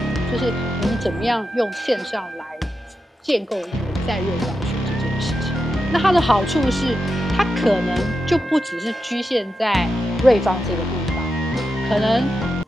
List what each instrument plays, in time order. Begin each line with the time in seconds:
Already playing: picked electric bass C#1, distorted electric guitar C#2 G#2 C#3, oboe D#5
0.16 picked electric bass F1, distorted electric guitar F2 C3 F3, kick
0.38 oboe F5
0.82 picked electric bass C1, distorted electric guitar C2 G2, oboe G5, kick, snare, crash
1.29 oboe G5
1.72 crash
1.97 snare
2.62 kick, crash
3.51 crash
3.73 picked electric bass C1, distorted electric guitar C2 G2
3.95 picked electric bass F1, distorted electric guitar F2 C3 F3, kick
4.39 picked electric bass C1, distorted electric guitar C2 G2, snare, crash
4.62 picked electric bass C1, distorted electric guitar C2 G2 C3, kick
4.87 oboe A#5
5.29 picked electric bass D#1, distorted electric guitar D#2 A#2 D#3, oboe G5, kick, crash
5.54 oboe F5, snare
5.73 picked electric bass C1, distorted electric guitar C2 G2 C3, oboe D#5, kick
5.97 oboe F5
6.18 picked electric bass F1, distorted electric guitar F2 C3 F3, oboe D#5, kick, crash
6.42 oboe C5
6.62 picked electric bass F#1, distorted electric guitar F#2 C#3 F#3, oboe A#4, kick
6.88 oboe C5
7.07 oboe A#4, crash
7.30 picked electric bass A#1, distorted electric guitar A#2 F3 A#3, kick
7.55 oboe C5
7.96 picked electric bass F1, distorted electric guitar F2 C3, kick, snare, crash
8.86 crash
9.75 picked electric bass A#1, distorted electric guitar A#2 F3 A#3, kick, crash
10.19 picked electric bass C2, distorted electric guitar C3 G3 C4, kick
10.63 picked electric bass F1, distorted electric guitar F2 C3 F3, crash
11.08 picked electric bass D#2, distorted electric guitar D#3 A#3 D#4, oboe C6, kick
11.31 oboe A#5
11.52 picked electric bass C2, distorted electric guitar C3 G3 C4, oboe C6, snare
11.75 oboe A#5
11.97 oboe G5, high tom
12.19 oboe F#5, high tom
12.41 picked electric bass F1, distorted electric guitar F2 C3 F3, oboe F5, mid tom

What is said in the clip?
就是我们怎么样用线上来建构一个在瑞芳学这件事情。那它的好处是，它可能就不只是局限在瑞芳这个地方可能。